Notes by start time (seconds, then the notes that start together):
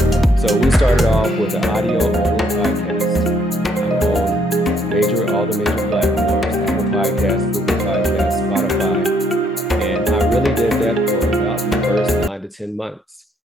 Already playing: D#1 C3 F3 G3 D#4
0.12 F5, open hi-hat, muted conga, djembe tone, shaker
0.23 kick, high conga, shaker
0.37 shaker
0.48 G4, open hi-hat, shaker
0.63 F1 C4, muted conga, djembe slap, high conga, shaker
0.73 kick, clap, shaker
0.88 G4, shaker
0.99 C5, cross-stick, open hi-hat, muted conga, low conga, shaker
1.13 low conga, shaker
1.24 C3 F3 G#3 D#4 F4, crash, shaker
1.50 shaker
1.63 djembe slap, djembe tone, shaker
1.75 C5, shaker
1.89 D#5
2.00 G#4, djembe tone, shaker
2.14 F5, djembe tone, shaker
2.25 djembe tone, shaker
2.39 djembe slap
2.50 G#4, shaker
2.64 C4, djembe slap, shaker
2.76 shaker
2.90 G#4
3.00 C5, shaker
3.15 djembe tone, shaker
3.26 F4, shaker
3.52 shaker
3.65 djembe slap, djembe tone, shaker
3.76 C5, shaker
3.91 D#5
4.01 G#4, djembe tone, shaker
4.15 F5, djembe tone, shaker
4.27 shaker
4.52 G#4, shaker
4.66 C4, djembe slap, shaker
4.77 shaker
4.91 G#4
5.02 C5, shaker
5.16 shaker
5.27 G3 A#3 F4, shaker
5.52 shaker
5.66 djembe slap, djembe tone, shaker
5.78 C5, shaker
5.92 D#5
6.02 G4, djembe tone, shaker
6.17 F5, djembe tone, shaker
6.28 djembe tone, shaker
6.43 djembe slap
6.53 G4, shaker
6.67 C4, djembe slap, shaker
6.79 shaker
6.93 G4
7.04 C5, shaker
7.18 djembe tone, shaker
7.29 G3 D#4 F4, shaker
7.54 shaker
7.68 djembe slap, djembe tone, shaker
7.80 C5, shaker
7.94 D#5
8.04 G4, djembe tone, shaker
8.19 F5, djembe tone, shaker
8.31 shaker
8.55 C4, shaker
8.69 G4, djembe slap, shaker
8.80 G4, shaker
8.95 F4
9.05 G4, shaker
9.20 shaker
9.31 C3 G#3 F4, shaker
9.57 shaker
9.70 djembe slap, djembe tone, shaker
9.81 C5, shaker
9.96 D#5
10.06 G#4, djembe tone, shaker
10.20 F5, djembe tone, shaker
10.32 djembe tone, shaker
10.45 djembe slap
10.57 G#4, shaker
10.71 C4, djembe slap, shaker
10.82 shaker
10.97 G#4
11.08 C5, shaker
11.21 djembe tone, shaker
11.33 F4, shaker
11.58 shaker
11.72 djembe slap, djembe tone, shaker
11.83 C5, shaker
11.97 D#5
12.08 G#4, djembe tone, shaker
12.23 F5, djembe tone, shaker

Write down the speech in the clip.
So we started off with an audio only podcast um, on major all the major platforms: Apple Podcasts, Google Podcasts, Spotify, and I really did that for about the first nine to ten months.